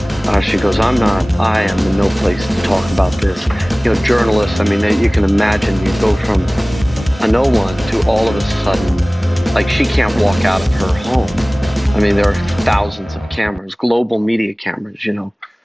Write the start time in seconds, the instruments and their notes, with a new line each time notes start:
Already playing: fingered electric bass G#1, analog synth pad G#3 C#4 F4 C5
0.00 acid bass C2, closed hi-hat
0.10 acid bass C#2, snare, ride, low conga
0.24 snare, closed hi-hat
0.34 acid bass F3, kick, closed hi-hat, ride
0.48 snare, closed hi-hat
0.58 acid bass C#2, ride, high conga
0.72 fingered electric bass G#1, closed hi-hat, ride
0.82 acid bass F2, closed hi-hat, ride
0.95 acid bass C2, closed hi-hat, high conga
1.06 acid bass C2, snare, ride
1.20 acid bass C2, kick, closed hi-hat, high conga, low conga
1.29 fingered electric bass F2, acid bass F2, analog synth pad C4, kick, closed hi-hat, ride
1.44 closed hi-hat
1.53 acid bass F2, ride, high conga
1.68 fingered electric bass F1, acid bass F2, closed hi-hat, ride
1.78 fingered electric bass C2, acid bass F2, snare, closed hi-hat, ride
1.92 acid bass D#2, closed hi-hat
2.02 acid bass F2, snare, ride, low conga
2.09 snare, ride
2.16 snare, closed hi-hat, ride
2.21 snare, ride
2.25 acid bass G#3, kick, closed hi-hat, ride
2.40 snare, closed hi-hat
2.49 fingered electric bass F1, acid bass F2, snare, ride, high conga
2.57 snare, ride
2.64 snare, closed hi-hat, ride
2.69 snare, ride
2.74 acid bass G#2, snare, closed hi-hat, open hi-hat
2.88 acid bass D#2, closed hi-hat, high conga
2.98 fingered electric bass C2, acid bass D#2, kick, ride
3.12 acid bass D#2, closed hi-hat, high conga, low conga
3.22 acid bass F2, analog synth pad G4, kick, closed hi-hat, ride
3.36 snare, closed hi-hat
3.46 acid bass F2, kick, ride, high conga
3.59 fingered electric bass F1, acid bass F2, closed hi-hat, ride
3.70 fingered electric bass C2, acid bass F2, snare, closed hi-hat, ride
3.84 acid bass D#2, closed hi-hat
3.94 acid bass F2, snare, ride, low conga
4.08 snare, closed hi-hat
4.18 acid bass G#3, snare, closed hi-hat, ride
4.32 snare, closed hi-hat
4.42 acid bass F2, ride, high conga
4.56 fingered electric bass F2, closed hi-hat, ride
4.66 acid bass G#2, closed hi-hat, ride
4.80 acid bass D#2, closed hi-hat, high conga
4.90 acid bass D#2, snare, ride
5.04 acid bass D#2, kick, closed hi-hat, high conga, low conga
5.14 acid bass D#2, fingered electric bass D#2, analog synth pad G3 D#4 A#4, kick, closed hi-hat, ride
5.28 closed hi-hat
5.38 acid bass D#2, ride, high conga
5.52 fingered electric bass A#1, acid bass D#2, closed hi-hat, ride
5.62 fingered electric bass A#1, acid bass D#2, snare, closed hi-hat, ride
5.76 acid bass C#2, closed hi-hat
5.86 acid bass D#2, snare, ride, low conga
5.92 snare, ride
6.00 snare, closed hi-hat, ride
6.05 snare, ride
6.10 acid bass G3, kick, closed hi-hat, ride
6.24 snare, closed hi-hat
6.34 fingered electric bass A#1, acid bass D#2, kick, ride, high conga
6.48 snare, closed hi-hat
6.58 acid bass G2, snare, closed hi-hat, open hi-hat
6.72 acid bass C#2, closed hi-hat, high conga
6.82 fingered electric bass A#1, acid bass C#2, kick, ride
6.96 acid bass C#2, closed hi-hat, high conga, low conga
7.06 acid bass C#2, analog synth pad G#3 C#4 F4 C5, kick, closed hi-hat, ride
7.20 snare, closed hi-hat
7.30 acid bass C#2, kick, ride, high conga
7.44 fingered electric bass C#2, acid bass C#2, closed hi-hat, ride
7.54 fingered electric bass G#1, acid bass C#2, snare, closed hi-hat, ride
7.68 acid bass C2, closed hi-hat
7.78 acid bass C#2, snare, ride, low conga
7.92 snare, closed hi-hat
8.02 acid bass F3, kick, closed hi-hat, ride
8.16 snare, closed hi-hat
8.26 acid bass C#2, ride, high conga
8.40 fingered electric bass G#1, closed hi-hat, ride
8.50 acid bass F2, closed hi-hat, ride
8.64 acid bass C2, closed hi-hat, high conga
8.74 acid bass C2, snare, ride
8.88 acid bass C2, kick, closed hi-hat, high conga, low conga
8.98 acid bass F2, fingered electric bass F2, analog synth pad G#3 C4, kick, closed hi-hat, ride
9.12 closed hi-hat
9.22 acid bass F2, ride, high conga
9.36 fingered electric bass F1, acid bass F2, closed hi-hat, ride
9.46 fingered electric bass C2, acid bass F2, snare, closed hi-hat, ride
9.60 acid bass D#2, closed hi-hat
9.70 acid bass F2, ride, low conga
9.84 snare, closed hi-hat
9.94 acid bass G#3, kick, closed hi-hat, ride
10.08 snare, closed hi-hat
10.18 fingered electric bass F1, acid bass F2, snare, ride, high conga
10.25 snare, ride
10.32 snare, closed hi-hat, ride
10.37 snare, ride
10.42 acid bass G#2, snare, closed hi-hat, open hi-hat
10.56 acid bass D#2, closed hi-hat, high conga
10.66 fingered electric bass C2, acid bass D#2, kick, ride
10.80 acid bass D#2, closed hi-hat, high conga, low conga
10.89 acid bass F2, analog synth pad D#4, kick, closed hi-hat, ride
11.04 snare, closed hi-hat
11.14 acid bass F2, kick, ride, high conga
11.28 fingered electric bass F1, acid bass F2, closed hi-hat, ride
11.38 fingered electric bass C2, acid bass F2, snare, closed hi-hat, ride
11.52 acid bass D#2, closed hi-hat
11.62 acid bass F2, snare, ride, low conga
11.76 snare, closed hi-hat
11.85 acid bass G#3, kick, closed hi-hat, ride
12.00 closed hi-hat
12.10 acid bass G2, ride, high conga
12.24 fingered electric bass F1, kick, closed hi-hat, ride
12.34 acid bass F3, closed hi-hat
12.48 acid bass F2, closed hi-hat, ride, high conga
12.58 acid bass D#2, snare, ride
12.72 acid bass F2, kick, closed hi-hat, high conga, low conga
12.82 acid bass D#2, analog synth pad A#3 D#4 G4 C5
13.06 acid bass D#2
13.20 acid bass D#2
13.31 acid bass D#2
13.45 acid bass C#2
13.55 acid bass D#2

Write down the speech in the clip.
Uh, she goes, I'm not, I am in no place to talk about this. You know, journalists, I mean, they, you can imagine you go from a no one to all of a sudden, like she can't walk out of her home I mean, there are thousands of cameras, global media cameras, you know,